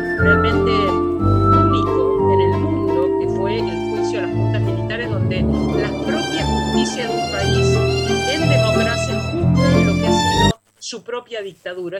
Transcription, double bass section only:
0.19 0.46 F1 medium
1.19 1.46 G1 medium
2.19 2.46 G1 medium
3.22 3.52 A1 medium
4.30 4.60 A1 medium
5.38 5.66 D2 medium
6.39 6.67 D2 medium
7.40 7.68 E1 medium
8.41 8.69 E1 medium
9.41 9.68 F1 loud
10.37 10.51 G1 medium

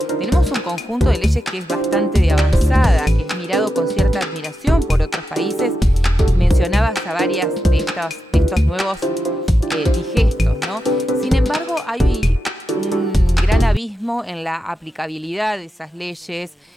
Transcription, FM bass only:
0.32 0.45 C2 medium
1.01 1.13 D2 loud
1.24 1.36 D2 medium
2.15 2.52 D2 medium
2.53 2.60 D1 loud
2.61 2.74 D2 medium
2.75 2.83 D2 loud
2.84 2.97 A1 loud
3.07 3.20 A1 medium
3.99 4.11 A1 medium
4.67 4.80 E1 medium
4.90 5.03 E1 medium
5.82 6.26 E1 loud
6.28 6.40 E1 loud
6.42 6.49 D1 loud
6.51 6.63 C2 loud
6.73 6.86 C2 medium
7.65 7.78 C2 medium
8.34 8.46 D2 loud
8.57 8.69 D2 medium
9.48 9.61 A1 medium
10.17 10.29 A1 medium
10.40 10.52 A1 medium
11.31 11.44 A1 medium
12.00 12.13 E1 medium
12.23 12.36 E1 medium
13.15 13.59 E1 medium
13.60 13.73 E1 loud

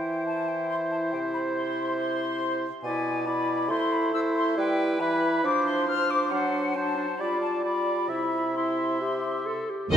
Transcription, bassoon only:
0.00 1.12 E3 soft
1.13 2.66 C3 medium
2.83 3.71 B2 medium
3.69 4.56 A3 medium
4.57 5.01 G3 medium
5.00 5.43 E3 medium
5.44 6.29 F3 medium
6.31 7.14 F#3 medium
7.19 8.11 G3 medium
8.09 9.70 C3 medium
9.91 9.97 D#3 medium

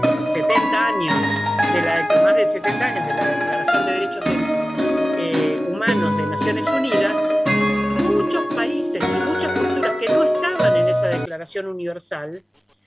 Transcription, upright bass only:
0.00 0.19 B1 medium
1.10 1.79 G#1 medium
2.67 3.36 A#1 medium
4.25 4.95 D#2 loud
5.87 6.56 G#1 medium
7.45 8.13 C#2 loud
9.02 9.71 F#2 loud
10.60 11.26 B1 loud

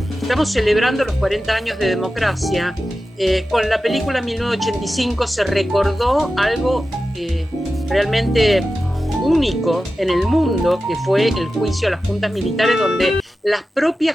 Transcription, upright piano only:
0.71 0.92 D3 medium
0.71 0.92 A#3 soft
0.71 0.92 C4 soft
0.71 0.92 A4 medium
1.12 1.32 C5 medium
1.34 1.66 D5 medium
1.70 1.82 D5 medium
1.80 2.01 D3 soft
1.80 2.01 A#3 soft
1.80 2.01 C4 medium
1.80 2.02 A4 medium
1.80 2.37 F5 medium
2.41 2.53 F3 medium
2.41 2.53 G#3 medium
2.41 2.53 D#4 medium
2.41 2.54 G4 medium
2.41 2.88 G5 loud
2.77 2.89 F3 medium
2.77 2.90 A#3 soft
2.77 2.90 D4 soft
2.77 2.90 G#4 medium
3.30 3.51 D5 medium
3.51 3.84 D#5 medium
3.86 3.99 F3 medium
3.86 3.99 A3 medium
3.86 4.00 D4 medium
3.86 4.00 G4 medium
3.86 4.00 D#5 medium
4.01 4.56 G5 medium
4.59 5.06 A5 medium
4.73 4.94 F3 medium
4.73 4.95 A3 soft
4.73 4.95 D4 medium
4.73 4.95 G4 medium
5.46 5.67 E3 medium
5.46 5.67 C4 soft
5.46 5.68 D4 medium
5.46 5.68 F#4 medium
5.70 5.83 A5 medium
5.85 6.18 G#5 medium
6.19 6.40 E3 medium
6.19 6.40 C4 soft
6.19 6.41 D4 soft
6.19 6.41 F#4 medium
6.19 6.43 F#5 medium
6.43 6.89 G5 medium
6.56 6.77 D#3 medium
6.56 6.77 C4 medium
6.56 6.77 C#4 medium
6.56 6.77 F4 medium
6.93 7.48 G#5 medium
7.51 7.99 D#3 medium
7.51 8.00 C4 soft
7.51 8.00 C#4 soft
7.51 8.00 F4 medium
7.90 8.03 G#5 medium
8.03 8.37 G5 medium
8.24 8.72 D#3 medium
8.24 8.72 A#3 medium
8.24 8.73 C4 medium
8.24 8.73 G4 medium
8.40 8.62 F5 medium
8.63 9.09 F#5 medium
9.09 9.12 G#5 medium
9.13 9.33 F3 medium
9.13 9.33 A3 medium
9.13 9.33 D#4 medium
9.13 9.34 F#4 medium
9.13 9.68 A5 medium
9.49 9.69 D3 medium
9.49 9.70 A#3 medium
9.49 9.70 C4 soft
9.49 9.70 A4 medium
10.09 10.22 C6 loud
10.25 10.57 A#5 medium
10.44 10.56 D3 medium
10.44 10.57 A#3 medium
10.44 10.57 C4 medium
10.44 10.57 A#4 medium
10.60 10.81 A5 medium
10.83 11.29 A#5 medium
11.17 11.29 D#3 medium
11.17 11.30 A#3 medium
11.17 11.30 C4 medium
11.17 11.30 G4 medium
11.34 11.88 C6 medium
11.54 11.66 D#3 medium
11.54 11.66 A3 medium
11.54 11.67 D4 medium
11.54 11.67 G4 medium
12.41 12.95 D3 medium
12.41 12.96 A#3 medium
12.41 12.96 C4 medium
12.41 12.96 A4 medium

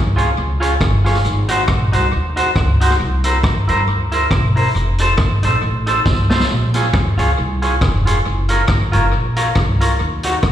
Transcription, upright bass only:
0.00 0.31 C2 medium
0.37 0.74 C#2 medium
0.81 1.18 G1 loud
1.25 1.62 G#1 loud
1.68 1.89 A#1 medium
1.94 2.10 C2 medium
2.13 2.50 D#2 medium
2.56 2.93 C#2 loud
3.00 3.37 C2 medium
3.44 3.65 E2 medium
3.70 3.85 G2 loud
3.87 4.24 D2 loud
4.31 4.68 E1 medium
4.75 5.12 F1 medium
5.18 5.39 A1 medium
5.45 5.60 A#1 loud
5.63 6.00 A1 medium
6.06 6.43 C2 medium
6.50 6.87 A#1 medium
6.94 7.15 D#2 medium
7.18 7.34 C#2 medium
7.38 7.75 C2 medium
7.82 8.18 F1 medium
8.26 8.62 F#1 loud
8.68 8.89 G#1 medium
8.95 9.10 F#1 loud
9.13 9.50 A#1 medium
9.56 9.93 C2 medium
10.00 10.37 D#2 loud
10.43 10.52 F2 medium

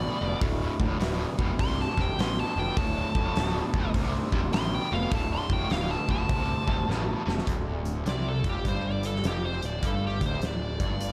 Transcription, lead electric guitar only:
0.00 0.39 D5 loud
1.60 1.79 C6 loud
1.81 2.01 A5 medium
2.01 2.19 G5 loud
2.20 2.38 C6 medium
2.40 2.59 A5 medium
2.59 2.77 G5 medium
2.78 3.91 A5 loud
4.54 4.73 C6 loud
4.75 4.93 G5 medium
4.93 5.12 F5 loud
5.15 5.33 A5 medium
5.33 5.51 C6 loud
5.53 5.71 G5 loud
5.71 5.90 F5 medium
5.91 6.09 A5 medium
6.11 7.44 A5 loud
8.09 8.27 D5 loud
8.28 8.46 A4 medium
8.49 8.67 G4 medium
8.68 8.86 C5 medium
8.86 9.05 D5 medium
9.05 9.24 A4 medium
9.27 9.45 G4 medium
9.45 9.64 C5 medium
9.65 9.84 D5 medium
9.86 10.04 A4 medium
10.07 10.24 G4 medium
10.26 10.43 C5 medium
10.47 11.12 D5 medium

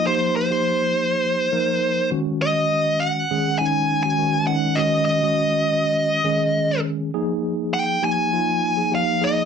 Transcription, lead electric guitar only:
0.07 0.33 C5 medium
0.36 2.09 C5 medium
2.42 3.03 D#5 medium
3.00 3.58 F#5 loud
3.59 4.02 G#5 loud
4.03 4.44 G#5 loud
4.47 4.78 F#5 medium
4.75 5.04 D#5 medium
5.05 6.80 D#5 medium
7.74 8.04 G5 loud
8.04 8.95 G#5 loud
8.95 9.24 F5 medium
9.24 9.45 D#5 medium

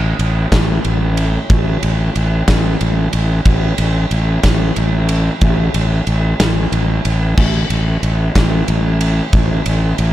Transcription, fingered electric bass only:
0.00 0.12 A1 medium
0.19 0.45 A1 loud
0.52 0.78 A1 loud
0.85 1.36 A1 medium
1.50 1.76 A1 loud
1.83 2.08 A1 loud
2.16 2.41 A1 loud
2.48 2.74 A1 loud
2.81 3.07 A1 medium
3.13 3.39 A1 medium
3.45 3.71 A1 loud
3.78 4.04 A1 loud
4.11 4.37 A1 loud
4.44 4.69 A1 loud
4.77 5.28 A1 medium
5.42 5.68 A1 loud
5.74 6.00 A1 loud
6.07 6.33 A1 loud
6.40 6.65 A1 loud
6.72 6.98 A1 medium
7.05 7.37 A1 medium
7.37 7.63 A1 loud
7.70 7.96 A1 medium
8.03 8.28 A1 loud
8.35 8.61 A1 loud
8.68 9.20 A1 medium
9.33 9.59 A1 loud
9.66 9.92 A1 loud
9.99 10.12 A1 loud

